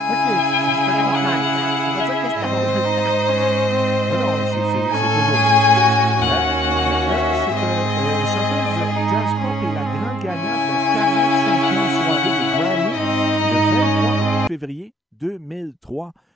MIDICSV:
0, 0, Header, 1, 5, 480
1, 0, Start_track
1, 0, Key_signature, 4, "minor"
1, 0, Tempo, 863309
1, 1349, Time_signature, 6, 3, 24, 8
1, 1824, Tempo, 840336
1, 3744, Tempo, 918836
1, 5664, Tempo, 887574
1, 6144, Tempo, 878477
1, 7104, Tempo, 827586
1, 7981, End_track
2, 0, Start_track
2, 0, Title_t, "Violin"
2, 0, Program_c, 0, 40
2, 0, Note_on_c, 0, 80, 58
2, 637, Note_on_c, 0, 78, 53
2, 645, Note_off_c, 0, 80, 0
2, 1109, Note_on_c, 0, 76, 47
2, 1117, Note_off_c, 0, 78, 0
2, 1342, Note_off_c, 0, 76, 0
2, 1345, Note_on_c, 0, 75, 50
2, 2507, Note_off_c, 0, 75, 0
2, 2758, Note_on_c, 0, 80, 82
2, 3498, Note_on_c, 0, 78, 62
2, 3507, Note_off_c, 0, 80, 0
2, 3977, Note_off_c, 0, 78, 0
2, 3980, Note_on_c, 0, 76, 57
2, 4226, Note_on_c, 0, 75, 53
2, 4234, Note_off_c, 0, 76, 0
2, 4949, Note_off_c, 0, 75, 0
2, 5674, Note_on_c, 0, 80, 62
2, 6375, Note_on_c, 0, 78, 60
2, 6383, Note_off_c, 0, 80, 0
2, 6865, Note_on_c, 0, 76, 53
2, 6873, Note_off_c, 0, 78, 0
2, 7103, Note_off_c, 0, 76, 0
2, 7106, Note_on_c, 0, 75, 57
2, 7981, Note_off_c, 0, 75, 0
2, 7981, End_track
3, 0, Start_track
3, 0, Title_t, "Violin"
3, 0, Program_c, 1, 40
3, 0, Note_on_c, 1, 68, 38
3, 1343, Note_on_c, 1, 72, 42
3, 1351, Note_off_c, 1, 68, 0
3, 2766, Note_off_c, 1, 72, 0
3, 2769, Note_on_c, 1, 69, 48
3, 2999, Note_off_c, 1, 69, 0
3, 3002, Note_on_c, 1, 68, 49
3, 3242, Note_on_c, 1, 66, 50
3, 3250, Note_off_c, 1, 68, 0
3, 3484, Note_off_c, 1, 66, 0
3, 3487, Note_on_c, 1, 66, 47
3, 4199, Note_off_c, 1, 66, 0
3, 4220, Note_on_c, 1, 68, 44
3, 5539, Note_off_c, 1, 68, 0
3, 5664, Note_on_c, 1, 64, 42
3, 7099, Note_on_c, 1, 63, 43
3, 7107, Note_off_c, 1, 64, 0
3, 7826, Note_on_c, 1, 68, 47
3, 7835, Note_off_c, 1, 63, 0
3, 7981, Note_off_c, 1, 68, 0
3, 7981, End_track
4, 0, Start_track
4, 0, Title_t, "Viola"
4, 0, Program_c, 2, 41
4, 0, Note_on_c, 2, 64, 40
4, 1361, Note_on_c, 2, 60, 41
4, 1369, Note_off_c, 2, 64, 0
4, 1585, Note_on_c, 2, 63, 38
4, 1593, Note_off_c, 2, 60, 0
4, 1829, Note_on_c, 2, 61, 42
4, 1837, Note_off_c, 2, 63, 0
4, 2064, Note_off_c, 2, 61, 0
4, 2067, Note_on_c, 2, 60, 42
4, 2294, Note_off_c, 2, 60, 0
4, 2303, Note_on_c, 2, 60, 43
4, 2530, Note_off_c, 2, 60, 0
4, 2541, Note_on_c, 2, 63, 45
4, 2776, Note_on_c, 2, 61, 48
4, 2784, Note_off_c, 2, 63, 0
4, 3483, Note_off_c, 2, 61, 0
4, 3486, Note_on_c, 2, 61, 47
4, 4198, Note_off_c, 2, 61, 0
4, 4219, Note_on_c, 2, 60, 42
4, 4883, Note_off_c, 2, 60, 0
4, 4942, Note_on_c, 2, 63, 42
4, 5167, Note_off_c, 2, 63, 0
4, 5185, Note_on_c, 2, 61, 37
4, 5426, Note_on_c, 2, 60, 35
4, 5433, Note_off_c, 2, 61, 0
4, 5665, Note_off_c, 2, 60, 0
4, 5679, Note_on_c, 2, 61, 40
4, 7091, Note_off_c, 2, 61, 0
4, 7115, Note_on_c, 2, 60, 48
4, 7352, Note_off_c, 2, 60, 0
4, 7356, Note_on_c, 2, 63, 43
4, 7603, Note_on_c, 2, 61, 43
4, 7612, Note_off_c, 2, 63, 0
4, 7828, Note_off_c, 2, 61, 0
4, 7832, Note_on_c, 2, 60, 48
4, 7981, Note_off_c, 2, 60, 0
4, 7981, End_track
5, 0, Start_track
5, 0, Title_t, "Cello"
5, 0, Program_c, 3, 42
5, 0, Note_on_c, 3, 49, 37
5, 1327, Note_off_c, 3, 49, 0
5, 1352, Note_on_c, 3, 44, 42
5, 2750, Note_off_c, 3, 44, 0
5, 2771, Note_on_c, 3, 45, 46
5, 3496, Note_on_c, 3, 39, 50
5, 3505, Note_off_c, 3, 45, 0
5, 4212, Note_off_c, 3, 39, 0
5, 4215, Note_on_c, 3, 44, 42
5, 5536, Note_off_c, 3, 44, 0
5, 5665, Note_on_c, 3, 49, 40
5, 7099, Note_on_c, 3, 44, 46
5, 7108, Note_off_c, 3, 49, 0
5, 7981, Note_off_c, 3, 44, 0
5, 7981, End_track
0, 0, End_of_file